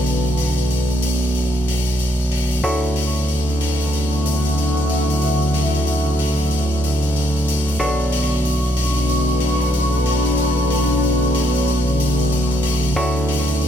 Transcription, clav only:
Already playing: D4 F#4 A4 C#5
2.64 E4 F#4 A4 C#5
7.80 D4 F#4 A4 C#5
12.96 E4 F#4 A4 C#5

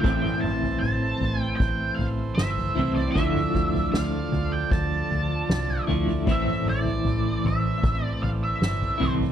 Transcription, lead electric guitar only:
0.00 G5
0.41 A5
0.80 A5
1.40 G5
1.56 G5
1.95 F5
2.35 E5
2.95 D5
3.12 E5
3.92 F5
4.52 G5
4.72 A5
6.32 E5
6.69 D5
7.47 E5
8.04 D5
8.23 F5
8.44 E5
9.02 C5

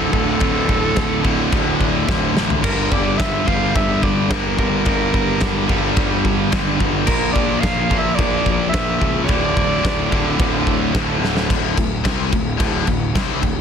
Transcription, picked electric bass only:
Already playing: D1
0.12 D1
0.40 D1
0.69 D1
0.97 D1
1.25 D1
1.53 D1
2.08 D1
2.34 A1
2.64 G1
2.92 G1
3.19 G1
3.48 G1
3.76 G1
4.30 G1
4.58 G1
4.86 G1
5.14 G1
5.41 G1
5.69 G1
5.97 G1
6.52 G1
6.80 G1
7.08 A#1
7.35 A#1
7.63 A#1
7.90 A#1
8.19 A#1
8.73 A#1
9.01 C#2
9.29 D1
9.57 D1
9.84 D1
10.12 D1
10.39 D1
10.95 D1
11.19 D1
11.50 D1
11.77 D1
12.05 C2
12.32 D1
12.60 D1
12.87 D1
13.15 C2
13.43 D1

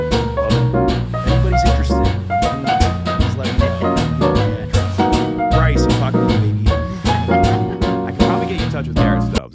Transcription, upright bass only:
0.11 C#2
0.49 B1
0.88 A#1
1.26 B1
1.65 C#2
2.03 F#2
2.42 D#2
2.80 F2
3.19 F#2
3.58 F2
3.96 D#2
4.35 G#2
4.48 F#2
4.61 D#2
4.73 F#2
5.12 D#2
5.36 muted upright bass stroke
5.50 B1
5.89 A#1
6.28 G#1
6.66 D#2
6.91 muted upright bass stroke
7.04 F2
7.43 G#2
7.67 muted upright bass stroke
7.81 F#2
8.19 F2
8.58 D#2
8.96 A#1
9.35 B1

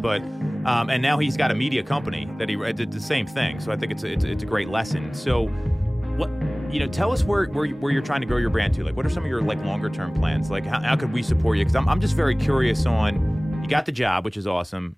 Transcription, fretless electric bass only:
4.16 A#1
5.28 F1
5.85 A#1
6.78 F2
7.16 A#1
8.28 F1
8.66 A#1
9.03 F2
10.16 G#1
11.28 D#2
11.85 G#1
12.78 D#2
13.16 G#1

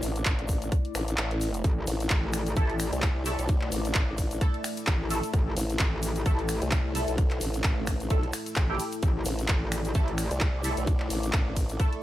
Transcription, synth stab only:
2.57 A3 E4 A4
3.26 A3 E4 A4
4.41 A3 E4 A4
5.10 A3 E4 A4
6.26 A3 E4 A4
6.95 A3 E4 A4
8.10 A3 E4 A4
8.70 A3 E4 G4
9.95 A3 E4 A4
10.64 A3 E4 A4
11.80 A3 E4 A4

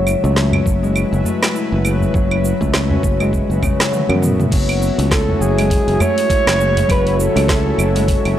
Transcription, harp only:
Already playing: C#3 F#3 G#3 A3 C#4 E4
0.24 A3
0.53 C#4
0.83 G#3
1.25 A3
1.54 E4
1.84 C#3
2.14 F#3
2.61 A3
2.90 C#4
3.20 G#3
3.63 C#3
3.79 F#3
3.92 A3
4.09 B3
4.22 B3
4.52 F#3
4.98 A3
5.28 C#4
5.58 G#3
6.00 A3
6.30 E4
6.59 C#3
6.89 F#3
7.36 A3
7.66 C#4
7.95 G#3

